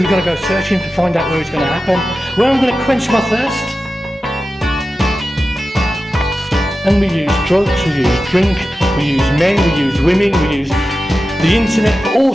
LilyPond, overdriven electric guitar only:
\new Staff \with { instrumentName = "Overdriven electric guitar" } { \time 4/4 \key g \lydian \tempo 4 = 158 b'4 d''2 g'4 | fis'4 a'8 b'4 g'4. | a'4 cis''2 g'4 | fis'4 a'8 b'4 a'4. |
b'4 d''2 g'4 | fis'4 a'8 b'16 a'16 b'8. g'8. b'8 | a'8 cis''8 b'2~ b'8 r8 | r8 g'4 d''8 cis''4. b'8 | }